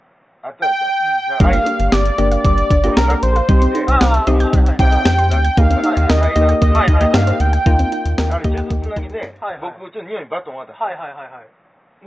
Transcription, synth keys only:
1.40 A#3 D4 G4
2.18 A#3 D4 G4
2.84 A#3 D4 G4
3.49 C4 D#4 G4
4.27 C4 D#4 G4
4.79 C4 D#4 G4
5.58 A#3 D#4 G4
6.36 A#3 D#4 G4
7.01 A#3 D#4 G4
7.66 A#3 D#4 F4
8.44 A#3 D#4 G4
8.97 A#3 D#4 G4

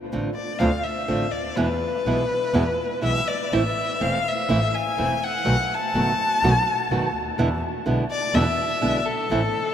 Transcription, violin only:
0.35 D5
0.59 F5
0.83 E5
1.31 D5
1.55 B4
3.04 E5
3.28 D5
3.53 E5
4.02 F5
4.28 E5
4.74 G#5
5.23 F#5
5.74 A5
8.10 D5
8.34 E5
9.05 A4

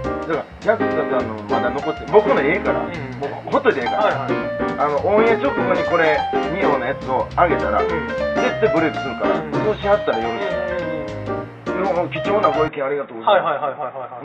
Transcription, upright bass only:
0.04 D#2
0.32 F2
0.62 G#2
0.90 F2
1.20 G2
1.48 G#2
1.77 F2
2.07 D#2
2.36 D2
2.65 C2
2.75 A#1
2.85 G1
2.95 B1
3.23 A#1
3.52 G#1
3.81 G1
4.11 B1
4.40 A#1
4.69 F2
4.98 G2
5.08 F2
5.17 D2
5.27 A#2
5.56 B2
5.66 G2
5.76 F2
5.86 G2
6.14 F2
6.43 D2
6.72 D#2
6.82 C2
6.92 G#1
7.01 A#1
7.11 G#1
7.20 F1
7.30 C2
7.58 D2
7.88 D#2
8.17 D2
8.47 C2
8.75 A#1
9.05 D#2
9.23 muted upright bass stroke
9.33 D2
9.63 C2
9.92 G2
10.20 F2
10.39 muted upright bass stroke
10.50 D#2
10.78 G1
11.08 G#1
11.36 A#1
11.66 D#2
11.96 C2
12.25 A#1
12.54 C2

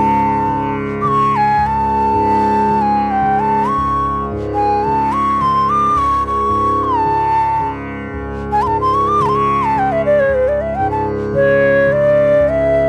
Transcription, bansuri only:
Already playing: A5
1.02 D6
1.08 C#6
1.36 G#5
1.67 A5
2.82 G#5
3.11 G5
3.40 A5
3.69 C#6
4.54 G#5
4.84 A5
5.13 C#6
5.41 C6
5.70 D6
5.98 C#6
6.27 C#6
6.84 A5
8.52 G#5
8.62 C6
8.67 A5
8.81 C6
8.94 C#6
9.08 D6
9.22 C6
9.26 A5 C6
9.35 C#6
9.64 A5
9.79 G5
9.92 E5
10.06 D5
10.20 C#5
10.34 C5
10.48 D5
10.61 E5
10.76 G5
10.91 A5
11.35 C#5
11.92 D5
12.49 E5

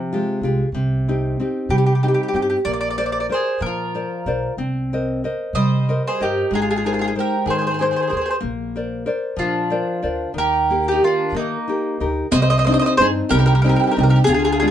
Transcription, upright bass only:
Already playing: F3
0.41 C2
0.72 C2
1.69 C3
2.33 G2
2.65 A#1
3.61 A#2
4.26 B1
4.57 C2
5.53 C3
6.21 G2
6.51 G#1
7.46 G#2
8.12 D#2
8.43 A#1
9.37 A#2
10.04 D2
10.34 D#2
11.32 D#3
12.00 D2
12.32 C2
12.98 G2
13.30 C2
13.97 C2
14.28 D2

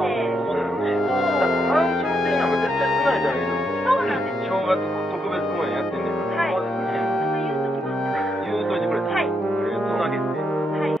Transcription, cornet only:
0.78 F5
1.73 G5
2.04 G#5
2.68 A#5
3.32 C#5
3.97 F5
4.63 D#5
5.28 D#5
5.91 C#5
6.55 G5
7.84 G5

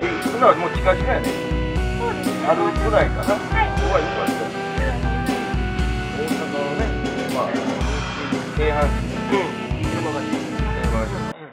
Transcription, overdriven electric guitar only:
Already playing: B2 D#3 F#3 B3 D#4
0.48 D#3 F#3 B3 D#4
0.53 B2
1.23 B2 D#3 F#3 B3
1.28 D#4
1.74 B2 D#3 F#3 B3
1.79 D#4
2.49 D#3 F#3 B3 D#4
2.54 B2
3.23 B2 D#3 F#3
3.27 B3 D#4
3.74 E3 G3 B3
3.79 E4
4.50 G3 B3 E4
4.54 E3
5.27 E3 G3 B3
5.32 E4
5.76 D3 F#3 A3 D4
6.53 F#3 A3 D4
6.58 D3
7.30 D3 F#3 A3
7.35 D4
7.79 B2 D#3 F#3 B3
7.84 D#4
8.56 D#3 F#3 B3 D#4
8.61 B2
9.31 B2 D#3 F#3
9.35 B3 D#4
9.79 B2 D#3 F#3
9.84 B3 D#4
10.57 F#3 B3 D#4
10.61 B2 D#3

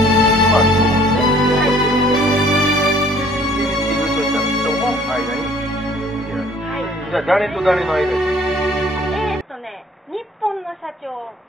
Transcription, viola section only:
Already playing: C#4 A4
0.70 C#4 A4
1.19 B3 G4
1.67 B3 G4
2.67 B3 G4
3.74 A3 E4
4.29 A3
4.84 B3
5.39 C#4
5.93 A3
6.48 E4
7.01 C#4
7.54 D4

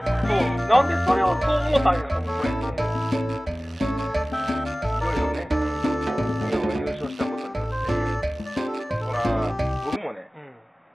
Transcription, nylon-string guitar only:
0.40 D4 F4 A#4
1.08 D4 F4 A#4
1.75 C#4 E4 A4
2.44 C#4 E4 A4
3.12 C#4 E4 A4
3.80 C#4 E4 A4
4.48 D4 F4 A4
5.16 D4 F4 A4
5.84 D4 F4 A4
6.52 D4 F4 A4
7.20 D4 F4 A4
7.88 D4 F4 C5
8.56 D4 F4 G4
9.24 D4 F4 C5
9.92 C4 E4

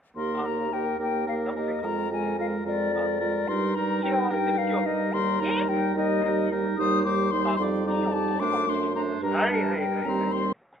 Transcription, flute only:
0.16 C6
0.45 A#5
0.73 G5
1.01 G5
1.28 F5
1.57 D#5
1.85 A#5
2.13 G#5
2.40 F5
2.66 D5
3.48 C6
3.75 A#5
4.03 G5
4.31 G5
4.58 F5
4.86 D#5
5.13 C6
5.40 A#5
5.69 G5
5.96 D#5
6.78 D#6
7.04 D6
7.31 C6
7.57 C6
7.86 A#5
8.12 A5
8.40 D6
8.69 C6
8.96 A#5
9.23 A#5
9.50 A5
9.78 G5
10.05 A#5
10.32 C6

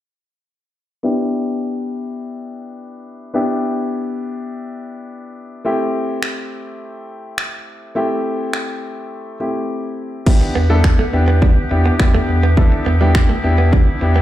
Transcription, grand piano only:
1.03 B3 D4 E4 G4
3.34 B3 D4 E4 G4
5.65 A3 C4 E4 G4
7.95 A3 C4 E4 G4
9.40 A3 C4 E4 G4
10.26 B3 D4 E4 G4
10.69 B3 D4 E4 A4
11.13 B3 D4 E4 G4
11.70 B3 D4 E4 G4
11.99 B3 D4 E4 G4
12.57 B3 D4 E4 A4
13.00 B3 D4 E4 G4
13.44 B3 D4 E4 G4
14.01 B3 D4 E4 G4

